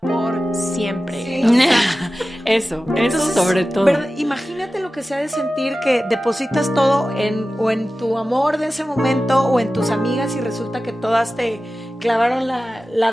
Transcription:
\new Staff \with { instrumentName = "Synth keys" } { \time 4/4 \key f \dorian \tempo 4 = 74 << { r1 | r2 r8 ees''8 f''8 g''8 | r1 | r1 | } \\ { <f c' g' aes' ees''>2.~ <f c' g' aes' ees''>8 <ees bes f' g' des'' d''>8~ | <ees bes f' g' des'' d''>2.~ <ees bes f' g' des'' d''>8 r8 | <c g ees' bes' d''>2. <b, fis dis' a' cis''>4 | <bes, f d' aes' bes' c''>1 | } >> }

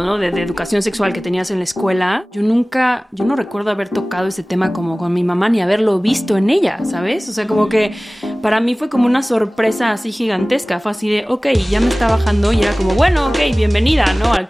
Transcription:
<<
  \new Staff \with { instrumentName = "FM electric piano" } { \time 4/4 \key g \minor \tempo 4 = 167 r1 | r1 | r1 | r1 |
r1 | r1 | r1 | r1 |
r8 g'8 r8 g'8. r4 r16 f'16 f'16 | r8 bes'4. r2 | }
  \new Staff \with { instrumentName = "Synth stab" } { \time 4/4 \key g \minor r8. <bes d' f' g'>16 r4. r16 <bes d' f' g'>16 r4 | r8. <bes d' f' g'>16 r2. | r8. <bes d' f' g'>16 r4. r16 <bes d' f' g'>16 r4 | r8. <f a c' d'>16 r2. |
r8. <f a c' d'>16 r4. r16 <f a c' d'>16 r4 | r8. <f a c' d'>16 r4. r16 <aes c' ees' f'>16 r4 | r8. <aes c' ees' f'>16 r4. r16 <aes c' ees' f'>16 r4 | r8. <aes c' ees' f'>16 r2. |
r8. <bes d' f' g'>16 r4. r16 <bes d' f' g'>16 r4 | r8. <bes d' f' g'>16 r2. | }
  \new Staff \with { instrumentName = "808-style bass" } { \clef bass \time 4/4 \key g \minor r1 | r1 | r1 | r1 |
r1 | r1 | r1 | r1 |
g,,4. d,4 g,,4.~ | g,,4. d,4 bes,,4 g,,8 | }
  \new DrumStaff \with { instrumentName = "Drums" } \drummode { \time 4/4 r4 r4 r4 r4 | r4 r4 r4 r4 | r4 r4 r4 r4 | r4 r4 r4 r4 |
r4 r4 r4 r4 | r4 r4 r4 r4 | r4 r4 r4 r4 | r4 r4 r4 r4 |
<cymc bd cymr>8 cymr16 sn16 <cymr sn>16 sn16 <cymr sn>8 cymr8 hho16 bd16 <cymr sn>16 sn16 cymr16 sn16 | <bd cymr>16 bd16 cymr8 <cymr sn>8 cymr8 cymr8 <bd cymr>8 <cymr sn>16 sn16 <cymr sn>16 <cymr sn>16 | }
>>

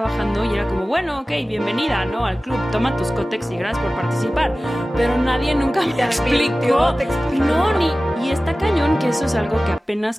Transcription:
<<
  \new Staff \with { instrumentName = "Analog polysynth" } { \time 4/4 \key bes \mixolydian \tempo 4 = 98 <d' f' bes'>4 r4. <d' f' bes'>4 r8 | <d' f' bes'>4 r4 <d' f' bes'>4 r8 <d' f' bes'>8 | <d' f' bes'>4 r4 <d' f' bes'>4 r8 <d' f' bes'>8 | <ees' g' bes'>4 r4 <ees' g' bes'>4 r8 <ees' g' bes'>8 | }
  \new Staff \with { instrumentName = "Analog synth pad" } { \clef bass \time 4/4 \key bes \mixolydian << { r1 | <f f'>1~ | <f f'>1~ | <f f'>1 | } \\ { r1 | <d bes c'>1~ | <d bes c'>1 | <ees g>1 | } >> }
  \new Staff \with { instrumentName = "Analog synth bass" } { \clef bass \time 4/4 \key bes \mixolydian bes,,4~ bes,,16 r16 bes,,8 bes,,8 bes,8 bes,,8 bes,,8 | bes,,4~ bes,,16 r16 bes,,8 bes,,8 bes,8 bes,,8 bes,,8 | bes,,4~ bes,,16 r16 bes,,8 bes,,8 bes,8 bes,,8 bes,,8 | ees,4~ ees,16 r16 ees,8 ees,8 ees8 ees,8 ees,8 | }
>>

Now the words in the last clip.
bajando y era como, bueno, ok, bienvenida, ¿no? Al club, toma tus cótex y gracias por participar. Pero nadie nunca me Te explicó. te explicó. No, ni, y está cañón que eso es algo que apenas